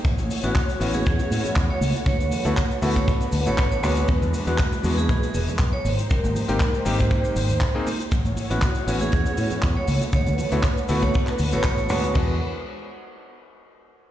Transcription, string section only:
0.05 4.04 A3 medium
0.05 2.05 E4 medium
0.05 4.05 F#4 medium
0.05 2.05 C#5 loud
2.07 5.81 D4 medium
2.07 5.81 B4 loud
4.09 5.83 G#3 medium
4.09 5.83 E4 medium
5.85 8.10 G#3 medium
5.85 8.10 D#4 medium
5.85 8.10 G4 medium
5.85 8.10 C5 medium
8.12 12.11 A3 medium
8.12 10.12 E4 medium
8.12 10.12 F#4 medium
8.12 10.12 C#5 medium
10.13 12.13 D4 medium
10.13 12.13 F#4 medium
10.13 12.13 B4 loud
12.15 12.39 G#3 medium
12.15 12.39 D4 medium
12.15 12.39 E4 medium
12.15 12.39 B4 medium

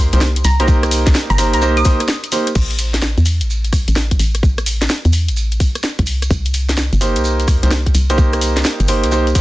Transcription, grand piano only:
0.13 0.20 A#3 medium
0.13 0.20 D#4 medium
0.13 0.20 G4 medium
0.13 0.20 C5 loud
0.60 1.36 A#3 medium
0.60 1.36 D#4 medium
0.60 1.36 G4 medium
0.60 1.36 C5 loud
1.38 1.60 A#3 loud
1.38 1.60 D#4 medium
1.38 1.60 G4 medium
1.38 1.60 C5 loud
1.62 1.76 A#3 medium
1.62 1.76 D#4 medium
1.62 1.76 G4 medium
1.62 1.76 C5 loud
1.85 1.99 A#3 medium
1.85 1.99 D#4 medium
1.85 1.99 G4 medium
1.85 1.99 C5 loud
2.32 2.46 A#3 medium
2.32 2.46 D#4 medium
2.32 2.46 G4 medium
2.32 2.46 C5 medium
7.01 7.59 A#3 medium
7.01 7.59 D#4 medium
7.01 7.59 G4 medium
7.01 7.59 C5 medium
7.63 7.70 A#3 medium
7.63 7.70 D#4 medium
7.63 7.70 G4 medium
7.63 7.70 C5 medium
8.10 8.86 A#3 medium
8.10 8.86 D#4 medium
8.10 8.86 G4 medium
8.10 8.86 C5 loud
8.88 9.10 A#3 medium
8.88 9.10 D#4 medium
8.88 9.10 G4 medium
8.88 9.10 C5 loud
9.12 9.26 A#3 medium
9.12 9.26 D#4 medium
9.12 9.26 G4 medium
9.12 9.26 C5 loud
9.35 9.41 A#3 medium
9.35 9.41 D#4 medium
9.35 9.41 G4 medium
9.35 9.41 C5 loud

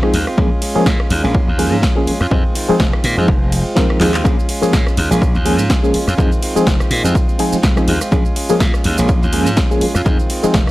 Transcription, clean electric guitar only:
0.00 0.12 D#3 medium
0.00 0.13 G#3 loud
0.00 0.13 C4 loud
0.00 0.14 F4 loud
0.13 0.27 D#3 medium
0.13 0.27 G#3 medium
0.13 0.27 C4 medium
0.13 0.26 F4 medium
0.27 0.36 G#3 medium
0.27 0.38 C4 medium
0.27 0.38 F4 medium
0.37 0.60 G#3 medium
0.61 0.85 G#3 medium
0.61 0.86 C#4 medium
0.61 0.86 F4 medium
0.86 1.09 G#3 loud
1.10 1.24 G#3 medium
1.10 1.24 C#4 medium
1.10 1.22 F4 medium
1.23 1.34 C#4 soft
1.23 1.34 F4 medium
1.34 1.48 G#3 medium
1.34 1.49 C#4 medium
1.34 1.46 F4 medium
1.48 1.82 C#4 soft
1.48 1.82 F4 medium
1.82 2.05 G#3 medium
1.82 2.06 C#4 loud
1.82 2.07 F4 loud
2.06 2.20 G#3 medium
2.06 2.21 C#4 medium
2.06 2.19 F4 medium
2.20 2.31 C#4 medium
2.20 2.31 F4 medium
2.31 2.54 D#3 medium
2.31 2.54 G#3 loud
2.31 2.55 C4 loud
2.31 2.56 F4 loud
2.55 2.78 D#3 medium
2.55 2.78 G#3 medium
2.55 2.79 C4 medium
2.55 2.79 F4 medium
2.80 3.03 C4 medium
2.80 3.04 F4 loud
3.03 3.17 D#3 medium
3.03 3.17 G#3 medium
3.03 3.16 C4 medium
3.03 3.15 F4 medium
3.17 3.26 G#3 soft
3.17 3.27 C4 medium
3.17 3.28 F4 medium
3.27 3.41 D#3 medium
3.27 3.41 C4 medium
3.41 3.75 G#3 medium
3.41 3.76 C4 medium
3.41 3.76 F4 medium
3.76 3.99 D#3 loud
3.76 4.00 G#3 medium
3.76 4.00 C4 loud
3.76 4.01 F4 loud
4.00 4.14 D#3 medium
4.00 4.14 G#3 medium
4.00 4.13 C4 medium
4.00 4.12 F4 medium
4.14 4.23 G#3 medium
4.14 4.25 C4 medium
4.14 4.25 F4 medium
4.24 4.47 G#3 medium
4.24 4.48 C#4 medium
4.24 4.49 F4 loud
4.48 4.71 G#3 medium
4.48 4.72 C#4 medium
4.48 4.73 F4 medium
4.73 4.96 G#3 medium
4.73 4.97 C#4 loud
4.73 4.98 F4 loud
4.97 5.11 G#3 medium
4.97 5.11 C#4 medium
4.97 5.09 F4 medium
5.11 5.21 C#4 soft
5.11 5.21 F4 medium
5.21 5.35 G#3 medium
5.21 5.35 C#4 medium
5.34 5.69 C#4 medium
5.34 5.70 F4 medium
5.70 5.92 G#3 medium
5.70 5.93 C#4 medium
5.70 5.94 F4 loud
5.94 6.08 G#3 medium
5.94 6.08 C#4 medium
5.94 6.06 F4 medium
6.07 6.18 C#4 medium
6.07 6.18 F4 medium
6.18 6.40 D#3 medium
6.18 6.41 G#3 loud
6.18 6.42 C4 medium
6.18 6.43 F4 loud
6.42 6.65 D#3 medium
6.42 6.65 G#3 medium
6.42 6.66 C4 medium
6.42 6.66 F4 medium
6.66 6.89 D#3 medium
6.66 6.90 C4 loud
6.66 6.91 F4 loud
6.90 7.04 D#3 medium
6.90 7.05 G#3 medium
6.90 7.04 C4 medium
6.90 7.02 F4 medium
7.04 7.14 G#3 soft
7.04 7.14 C4 medium
7.04 7.15 F4 medium
7.14 7.28 D#3 medium
7.14 7.29 G#3 medium
7.28 7.62 G#3 medium
7.28 7.62 C4 medium
7.28 7.63 F4 medium
7.63 7.85 D#3 medium
7.63 7.86 G#3 medium
7.63 7.87 C4 loud
7.63 7.87 F4 loud
7.87 8.01 D#3 medium
7.87 8.01 G#3 medium
7.87 8.00 C4 medium
7.87 7.99 F4 medium
8.01 8.10 G#3 medium
8.01 8.12 C4 medium
8.01 8.11 F4 medium
8.11 8.34 G#3 medium
8.11 8.35 C#4 medium
8.11 8.36 F4 loud
8.35 8.58 G#3 medium
8.35 8.59 C#4 medium
8.35 8.60 F4 medium
8.84 8.98 G#3 medium
8.84 8.98 C#4 medium
8.84 8.96 F4 medium
8.97 9.08 C#4 medium
8.97 9.08 F4 medium
9.08 9.22 G#3 medium
9.08 9.23 C#4 medium
9.08 9.21 F4 medium
9.22 9.56 C#4 medium
9.22 9.57 F4 medium
9.56 9.79 G#3 medium
9.56 9.80 C#4 medium
9.56 9.81 F4 medium
9.81 9.95 G#3 medium
9.81 9.95 C#4 medium
9.81 9.93 F4 medium
9.94 10.06 C#4 medium
9.94 10.05 F4 medium
10.05 10.28 D#3 medium
10.05 10.29 G#3 loud
10.05 10.29 C4 loud
10.05 10.30 F4 loud
10.29 10.52 D#3 medium
10.29 10.53 G#3 medium
10.29 10.53 C4 medium
10.29 10.54 F4 medium
10.53 10.70 D#3 medium
10.53 10.70 C4 loud
10.53 10.70 F4 loud

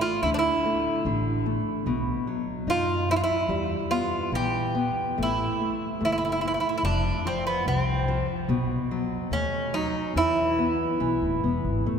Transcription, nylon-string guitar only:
0.00 0.22 A3 soft
0.24 1.05 D3 soft
0.66 1.05 A3 soft
1.06 1.45 D3 soft
1.46 1.85 A3 soft
1.87 3.45 B2 medium
2.27 2.66 F#3 soft
2.68 3.07 D#4 soft
3.09 3.48 F#3 soft
3.49 5.15 G3 medium
3.91 4.31 B3 soft
4.33 4.74 E3 soft
4.75 5.17 B3 soft
5.18 5.60 A3 soft
5.61 5.99 A3 soft
6.01 6.41 A3 soft
6.43 6.83 A3 soft
6.85 7.24 F3 soft
7.25 7.66 F3 soft
7.67 8.07 F3 medium
8.08 8.48 F3 soft
8.49 10.11 B2 medium
8.91 9.31 F#3 medium
9.32 9.72 A3 medium
9.74 10.14 F#3 medium
10.16 10.99 E3 medium
10.58 11.00 B3 soft
11.00 11.84 E3 medium
11.44 11.85 B3 soft
11.86 11.98 A3 medium

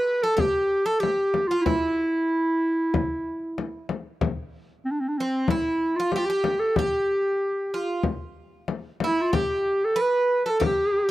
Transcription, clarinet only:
0.00 0.24 B4 loud
0.23 0.42 A4 medium
0.40 0.88 G4 medium
0.86 1.02 A4 medium
1.00 1.49 G4 medium
1.48 1.63 F4 medium
1.61 3.87 E4 medium
4.85 4.92 C4 medium
4.91 5.02 D4 medium
5.00 5.10 C4 medium
5.08 5.19 D4 medium
5.18 5.50 C4 medium
5.49 5.97 E4 medium
5.95 6.13 F4 medium
6.12 6.20 G4 medium
6.18 6.27 F4 medium
6.26 6.61 G4 medium
6.60 6.78 A4 medium
6.76 8.05 G4 medium
9.05 9.22 E4 medium
9.21 9.37 F4 medium
9.35 9.86 G4 medium
9.85 10.03 A4 medium
10.02 10.45 B4 loud
10.45 10.51 B4 medium
10.50 10.63 A4 medium
10.66 11.10 G4 medium

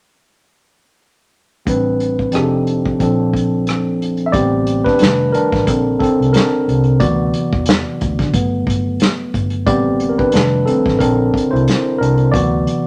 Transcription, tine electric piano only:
1.66 2.33 A2 medium
1.66 2.33 G3 medium
1.66 2.31 C4 medium
1.66 2.32 D4 medium
1.66 2.35 B4 medium
2.32 2.98 F3 medium
2.32 2.99 C4 medium
2.32 3.00 D4 medium
2.32 3.00 D#4 medium
2.32 3.01 G4 medium
2.32 2.42 G#4 medium
2.42 3.02 A4 medium
2.97 4.29 A#2 medium
2.97 4.30 F3 medium
2.97 4.31 C4 medium
3.02 4.32 D4 medium
3.02 4.32 A4 medium
4.26 4.33 E5 medium
4.32 4.79 D3 medium
4.32 4.79 G3 soft
4.32 4.80 B3 soft
4.32 4.80 C4 medium
4.32 4.82 G4 medium
4.32 4.86 D5 loud
4.84 5.00 D4 medium
4.84 5.34 B4 medium
5.00 5.46 D#3 soft
5.00 5.46 G3 soft
5.00 5.47 A3 soft
5.00 5.34 D4 medium
5.32 5.97 D4 medium
5.32 6.02 A#4 medium
5.67 6.13 D3 soft
5.67 6.00 C4 medium
5.67 5.98 A4 soft
5.99 6.16 C4 medium
5.99 6.15 A4 medium
6.33 6.97 D4 medium
6.33 7.02 A#4 medium
7.00 7.96 C3 soft
7.00 7.97 E3 soft
7.00 7.97 F#3 soft
7.00 7.97 B3 medium
7.00 8.30 F#4 medium
7.00 8.29 D5 medium
8.33 9.63 F#3 medium
8.33 9.63 A3 soft
8.33 9.63 B3 medium
9.66 10.30 D3 medium
9.66 10.30 G3 soft
9.66 10.30 B3 soft
9.66 10.30 C4 medium
9.66 10.08 G4 medium
9.66 10.12 D5 medium
10.09 10.18 A#4 medium
10.18 10.33 D4 medium
10.18 10.68 B4 medium
10.33 10.96 D#3 medium
10.33 10.97 G3 soft
10.33 10.97 A3 soft
10.33 10.97 D4 medium
10.66 10.98 C4 medium
10.66 10.97 A4 medium
10.99 12.29 D3 medium
10.99 12.30 C4 medium
10.99 11.49 D4 medium
10.99 12.29 A4 soft
10.99 11.53 A#4 medium
11.51 11.97 E4 medium
11.51 12.01 C5 medium
11.98 12.31 D4 medium
11.98 12.34 A#4 medium
12.32 12.86 C3 soft
12.32 12.86 E3 soft
12.32 12.86 F#3 soft
12.32 12.86 B3 medium
12.32 12.86 F#4 medium
12.32 12.86 D5 medium

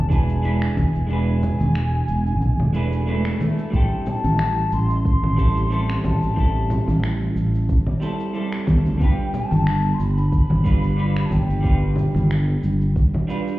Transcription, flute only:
0.00 0.14 A5 loud
0.13 1.10 G#5 loud
1.11 3.04 G#5 loud
3.75 4.10 G5 medium
4.09 4.75 A5 loud
4.74 5.06 C6 loud
5.06 6.01 C6 loud
6.05 6.66 A5 medium
8.96 9.04 A5 medium
9.02 9.36 G5 loud
9.35 9.95 A5 loud
9.94 10.02 C6 medium
10.01 10.33 B5 medium
10.34 11.27 B5 loud
11.26 11.34 A5 medium
11.32 11.98 G5 medium

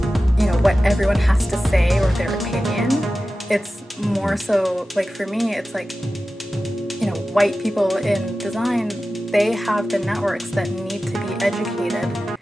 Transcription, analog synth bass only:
0.03 0.12 G#1 medium
0.28 0.37 A#1 medium
0.40 0.50 A#1 medium
0.53 0.62 A#1 medium
0.78 0.87 A#1 medium
0.90 1.00 A#1 loud
1.03 1.12 A#1 medium
1.28 1.38 A#1 medium
1.40 1.50 A#1 loud
1.53 1.62 A#1 medium
1.78 1.88 A#1 loud
1.90 2.00 A#2 medium
2.03 2.13 A#1 medium

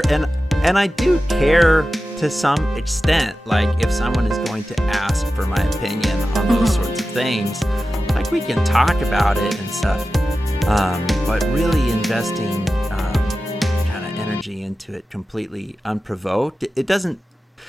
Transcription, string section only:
5.09 10.11 C3 medium
5.09 6.34 D#3 medium
5.09 6.34 G3 medium
5.09 6.34 D4 medium
6.35 7.61 F3 medium
6.35 7.61 G#3 medium
6.35 7.60 F4 medium
7.62 8.87 G3 medium
7.62 10.12 G#3 medium
7.62 8.87 D#4 medium
8.88 10.13 F3 medium
8.88 10.13 F4 medium
10.15 13.90 C3 medium
10.15 11.40 D#3 medium
10.15 11.40 G3 medium
10.15 11.40 D4 medium
11.41 12.66 F3 medium
11.41 12.66 G#3 medium
11.41 12.66 F4 medium
12.67 13.92 G3 medium
12.67 13.92 G#3 medium
12.67 13.92 D#4 medium
13.94 14.41 C3 medium
13.94 14.41 F3 medium
13.94 14.41 G#3 medium
13.94 14.41 F4 medium

